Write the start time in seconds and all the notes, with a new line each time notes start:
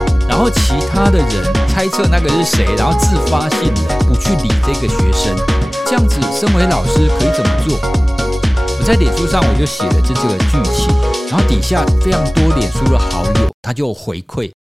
Already playing: C#4 F#4 A#4 C#5 F5 C#6
0.07 F#1, kick, closed hi-hat, tambourine, shaker
0.20 closed hi-hat, tambourine, shaker
0.32 C#4 F#4 A#4 F5, open hi-hat, tambourine, high conga, shaker
0.45 closed hi-hat, tambourine, shaker
0.56 kick, snare, closed hi-hat, tambourine, shaker
0.69 C#4 F#4 A#4 F5, snare, closed hi-hat, tambourine, shaker
0.81 C#2, open hi-hat, tambourine, shaker
0.94 F#1 A#4, snare, tambourine, high conga, shaker
1.05 kick, closed hi-hat, tambourine, shaker
1.18 C#4 F#4 A#4 F5, snare, closed hi-hat, tambourine, shaker
1.30 snare, open hi-hat, tambourine, shaker
1.43 F#1 C#5, snare, closed hi-hat, tambourine, shaker
1.55 C#4 F#4 A#4 C#5 F5, kick, snare, closed hi-hat, tambourine, shaker
1.68 C#2, snare, closed hi-hat, tambourine, high conga, shaker
1.79 snare, open hi-hat, tambourine
1.93 B3 F#4 A#4 D#5, tambourine, shaker
2.04 kick, closed hi-hat, tambourine, shaker
2.17 snare, closed hi-hat, tambourine, shaker
2.28 B3 F#4 G#4 A#4 D#5, open hi-hat, tambourine, high conga, shaker
2.42 snare, closed hi-hat, tambourine, shaker
2.53 kick, snare, closed hi-hat, tambourine, shaker
2.66 B3 F#4 A#4 D#5, snare, closed hi-hat, tambourine, shaker
2.77 B1 G#4, open hi-hat, tambourine, shaker
2.91 B1, closed hi-hat, tambourine, high conga, shaker
3.02 kick, snare, closed hi-hat, tambourine, swell, shaker
3.16 B3 F#4 A#4 D#5, snare, closed hi-hat, tambourine, shaker
3.26 D#2, open hi-hat, tambourine, shaker
3.40 closed hi-hat, tambourine, shaker
3.51 B3 F#4 A#4 D#5, snare, closed hi-hat, tambourine, shaker
3.65 B1, snare, closed hi-hat, tambourine, high conga, shaker
3.76 D#2, open hi-hat, tambourine, shaker
3.89 F#1 C#4 F#4 A#4 D#5, snare, closed hi-hat, tambourine, shaker
4.00 C#5 C#6, kick, closed hi-hat, tambourine, shaker
4.14 closed hi-hat, tambourine, shaker
4.25 C#4 F#4 A#4 D#5, open hi-hat, tambourine, high conga, shaker
4.39 closed hi-hat, tambourine, shaker
4.50 kick, snare, closed hi-hat, tambourine, shaker
4.63 C#4 F#4 A#4 D#5, snare, closed hi-hat, tambourine, shaker
4.74 A#1, open hi-hat, tambourine, shaker
4.88 D#1 A#4, snare, tambourine, high conga, shaker
4.99 kick, closed hi-hat, tambourine, shaker
5.12 C#4 F#4 A#4 D#5, snare, closed hi-hat, tambourine, shaker
5.23 open hi-hat, tambourine, shaker
5.37 D#1 C#5, closed hi-hat, tambourine, shaker
5.48 C#4 F#4 A#4 C#5 D#5, kick, snare, closed hi-hat, tambourine, shaker
5.61 A#1, snare, closed hi-hat, tambourine, high conga, shaker
5.73 C#5, snare, open hi-hat, tambourine, shaker
5.86 C#4 G#4 B4 F5, tambourine, shaker
5.97 kick, closed hi-hat, tambourine, shaker
6.11 snare, closed hi-hat, tambourine, shaker
6.22 C#4 G#4 B4 F5, open hi-hat, tambourine, high conga, shaker
6.36 snare, closed hi-hat, tambourine, shaker
6.46 kick, snare, closed hi-hat, tambourine, shaker
6.60 C#4 G#4 B4 F5, snare, closed hi-hat, tambourine, shaker
6.71 F1, open hi-hat, tambourine, shaker
6.84 F1 A#4, tambourine, high conga, shaker
6.96 kick, closed hi-hat, open hi-hat, tambourine, shaker
7.09 C#4 G#4 B4 F5, snare, closed hi-hat, tambourine, shaker
7.19 A#1 D#5, open hi-hat, tambourine, shaker
7.34 snare, closed hi-hat, tambourine, shaker
7.45 C#2 C#4 G#4 B4 F5, kick, snare, closed hi-hat, tambourine, shaker
7.58 snare, closed hi-hat, tambourine, high conga, shaker
7.69 F1, open hi-hat, tambourine, shaker
7.83 F1 C#4 F#4 A#4 F5, tambourine, shaker
7.94 F#1, kick, closed hi-hat, tambourine, shaker
8.08 closed hi-hat, tambourine, shaker
8.18 C#4 F#4 A#4 F5, open hi-hat, tambourine, high conga, shaker
8.32 closed hi-hat, tambourine, shaker
8.43 kick, snare, closed hi-hat, tambourine, shaker
8.56 C#4 F#4 A#4 F5, snare, closed hi-hat, tambourine, shaker
8.67 C#2, open hi-hat, tambourine, shaker
8.81 F#1 A#4, snare, tambourine, high conga, shaker
8.92 kick, closed hi-hat, tambourine, shaker
9.06 C#4 F#4 A#4 F5, snare, closed hi-hat, tambourine, shaker
9.17 open hi-hat, tambourine, shaker
9.30 F#1 C#5, closed hi-hat, tambourine, shaker
9.42 C#4 F#4 A#4 C#5 F5, kick, snare, closed hi-hat, tambourine, shaker
9.55 C#2, snare, closed hi-hat, tambourine, high conga, shaker
9.66 snare, open hi-hat, tambourine, shaker
9.80 B3 F#4 A#4 D#5, tambourine, shaker
9.90 kick, closed hi-hat, tambourine, shaker
10.04 snare, closed hi-hat, tambourine, shaker
10.15 B3 F#4 G#4 A#4 D#5, open hi-hat, tambourine, high conga, shaker
10.29 snare, closed hi-hat, tambourine, shaker
10.40 kick, snare, closed hi-hat, tambourine, shaker
10.53 B3 F#4 A#4 D#5, snare, closed hi-hat, tambourine, shaker
10.64 B1 G#4, open hi-hat, tambourine, shaker
10.78 B1, tambourine, high conga, shaker
10.89 kick, closed hi-hat, open hi-hat, tambourine, shaker
11.03 B3 F#4 A#4 D#5, snare, closed hi-hat, tambourine, shaker
11.14 open hi-hat, tambourine, shaker
11.27 snare, closed hi-hat, tambourine, shaker
11.38 B1 B3 F#4 A#4 D#5, kick, snare, closed hi-hat, tambourine, shaker
11.52 snare, closed hi-hat, tambourine, high conga, shaker
11.63 open hi-hat, tambourine, shaker
11.76 C#4 F#4 A#4 D#5, tambourine, shaker
11.87 D#1, kick, closed hi-hat, tambourine, shaker
12.01 closed hi-hat, tambourine, shaker
12.12 C#4 F#4 A#4 D#5, open hi-hat, tambourine, high conga, shaker
12.25 closed hi-hat, tambourine, shaker
12.37 kick, snare, closed hi-hat, tambourine, shaker
12.50 C#4 F#4 A#4 D#5, snare, closed hi-hat, tambourine, shaker
12.61 A#1, open hi-hat, tambourine, shaker
12.75 D#1 A#4, snare, tambourine, high conga, shaker
12.86 kick, closed hi-hat, tambourine, shaker
12.99 C#4 F#4 A#4 D#5, snare, closed hi-hat, tambourine, shaker
13.11 open hi-hat, tambourine, shaker
13.24 D#1 C#5, closed hi-hat, tambourine, shaker
13.35 C#4 F#4 A#4 C#5 D#5, kick, snare, closed hi-hat, tambourine, shaker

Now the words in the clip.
然后其他的人猜测那个是谁，然后自发性的不去理这个学生，这样子，身为老师可以怎么做？我在脸书上我就写了这几个剧情，然后底下非常多脸书的好友他就回馈，